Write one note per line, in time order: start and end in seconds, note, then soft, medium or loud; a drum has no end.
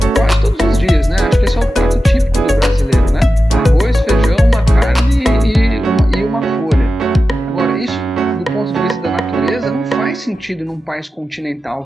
0.01 0.13 A3 medium
0.01 0.13 C#4 medium
0.01 0.13 F#4 medium
0.01 0.14 A4 medium
0.01 closed hi-hat medium
0.01 shaker medium
0.16 0.51 G#1 medium
0.16 0.29 C#5 medium
0.16 cross-stick loud
0.16 high bongo medium
0.16 shaker medium
0.30 clap loud
0.30 shaker medium
0.45 shaker medium
0.59 0.83 F#1 medium
0.59 0.71 A3 medium
0.59 0.71 C#4 medium
0.59 0.72 F#4 medium
0.59 0.72 A4 medium
0.59 0.72 E5 medium
0.59 cross-stick loud
0.59 closed hi-hat medium
0.59 high bongo medium
0.59 low bongo medium
0.59 shaker medium
0.74 shaker medium
0.89 1.24 E1 loud
0.89 1.13 E5 loud
0.89 kick loud
0.89 shaker medium
1.03 shaker medium
1.17 1.29 B3 medium
1.17 1.30 D4 medium
1.17 1.30 E4 medium
1.17 1.30 G#4 medium
1.17 closed hi-hat medium
1.17 shaker medium
1.32 1.68 E1 loud
1.32 1.45 B4 medium
1.32 kick loud
1.32 shaker medium
1.47 cross-stick loud
1.47 high bongo medium
1.47 shaker medium
1.61 1.74 C#5 medium
1.61 high bongo medium
1.61 shaker medium
1.75 2.00 E1 loud
1.75 1.88 B3 medium
1.75 1.88 D4 medium
1.75 1.88 E4 medium
1.75 1.88 G#4 medium
1.75 1.88 B4 medium
1.75 closed hi-hat medium
1.75 low bongo medium
1.75 shaker soft
1.91 shaker medium
2.05 2.41 E1 loud
2.05 2.18 C#5 loud
2.05 kick loud
2.05 shaker medium
2.20 shaker medium
2.34 2.46 B3 medium
2.34 2.46 D4 medium
2.34 2.46 E4 medium
2.34 2.47 G#4 medium
2.34 closed hi-hat medium
2.34 shaker medium
2.49 2.84 F#1 medium
2.49 2.61 C#5 medium
2.49 high bongo medium
2.49 shaker medium
2.63 3.05 B4 medium
2.63 cross-stick loud
2.63 clap loud
2.63 shaker medium
2.78 shaker medium
2.92 3.23 E1 loud
2.92 3.04 B3 medium
2.92 3.04 D4 medium
2.92 3.04 E4 medium
2.92 3.05 G#4 medium
2.92 kick loud
2.92 closed hi-hat medium
2.92 high bongo medium
2.92 low bongo medium
2.92 shaker medium
3.07 shaker medium
3.22 3.57 A1 loud
3.22 3.47 E5 loud
3.22 kick loud
3.22 shaker medium
3.36 shaker medium
3.50 3.62 A3 medium
3.50 3.63 C#4 medium
3.50 3.63 E4 medium
3.50 3.63 G#4 medium
3.50 closed hi-hat medium
3.50 shaker medium
3.65 4.01 A1 loud
3.65 3.78 B4 medium
3.65 kick loud
3.65 shaker medium
3.80 cross-stick loud
3.80 high bongo medium
3.80 shaker medium
3.95 4.07 C#5 medium
3.95 high bongo medium
3.95 shaker medium
4.08 4.33 G#1 medium
4.08 4.21 A3 medium
4.08 4.21 C#4 medium
4.08 4.21 E4 medium
4.08 4.21 G#4 medium
4.08 4.22 B4 medium
4.08 closed hi-hat medium
4.08 low bongo medium
4.08 shaker soft
4.24 cross-stick medium
4.24 shaker medium
4.38 4.84 A1 loud
4.38 4.51 C#5 medium
4.38 kick loud
4.38 shaker medium
4.53 cross-stick loud
4.53 shaker medium
4.66 4.79 A3 medium
4.66 4.79 C#4 medium
4.66 4.79 E4 medium
4.66 4.79 G#4 medium
4.66 kick medium
4.66 closed hi-hat medium
4.66 shaker medium
4.82 5.17 B1 medium
4.82 4.95 C#5 medium
4.82 cross-stick loud
4.82 high bongo medium
4.82 shaker medium
4.97 clap loud
4.97 shaker medium
5.11 shaker medium
5.25 5.49 A1 loud
5.25 5.37 A3 medium
5.25 5.37 C#4 medium
5.25 5.38 E4 medium
5.25 5.38 G#4 medium
5.25 5.38 E5 medium
5.25 cross-stick loud
5.25 closed hi-hat medium
5.25 high bongo medium
5.25 low bongo medium
5.25 shaker medium
5.41 shaker medium
5.55 5.98 F#2 medium
5.55 kick loud
5.83 5.95 A3 medium
5.83 5.96 C#4 medium
5.83 5.96 F#4 loud
5.99 kick loud
6.13 6.57 C#3 medium
6.13 cross-stick loud
6.42 6.54 A3 medium
6.42 6.54 C#4 medium
6.42 6.54 F#4 medium
6.72 7.15 F#2 medium
6.72 kick loud
7.00 7.12 A3 medium
7.00 7.12 C#4 medium
7.00 7.13 F#4 loud
7.15 kick medium
7.30 7.73 C#3 medium
7.30 cross-stick medium
7.58 7.70 A3 medium
7.58 7.70 C#4 medium
7.58 7.71 F#4 loud
7.88 8.31 F#2 medium
8.16 8.28 A3 medium
8.16 8.29 C#4 medium
8.16 8.29 F#4 loud
8.46 8.90 C#3 medium
8.46 cross-stick medium
8.74 8.86 A3 medium
8.74 8.87 C#4 medium
8.74 8.87 F#4 loud
8.74 9.02 A5 medium
8.90 cross-stick medium
9.05 9.48 F#2 medium
9.05 9.32 F#5 medium
9.19 cross-stick medium
9.33 9.45 A3 medium
9.33 9.45 C#4 medium
9.33 9.46 F#4 medium
9.33 9.61 E5 medium
9.48 cross-stick medium
9.63 10.06 C#3 medium
9.63 9.90 C#5 medium
9.91 10.03 A3 medium
9.91 10.03 C#4 medium
9.91 10.04 F#4 loud
9.91 10.19 C#5 medium
9.91 cross-stick medium